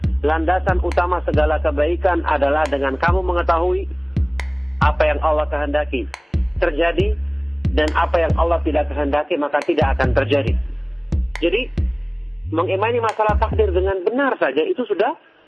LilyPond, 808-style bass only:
\new Staff \with { instrumentName = "808-style bass" } { \clef bass \time 4/4 \key cis \minor \tempo 4 = 69 cis,8. cis,8 b,,16 cis,2 c,8~ | c,8. c,8. c,4. r16 e,,16 e,,8 | cis,8. cis,8. cis,4 r8. cis,16 gis,8 | e,,8. e,,8. e,,8. gis,8. r16 d,16 d,8 | }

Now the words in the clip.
landasan utama segala kebaikan adalah dengan kamu mengetahui apa yang Allah kehendaki terjadi dan apa yang Allah tidak kehendaki maka tidak akan terjadi. Jadi mengimani masalah takdir dengan benar saja itu sudah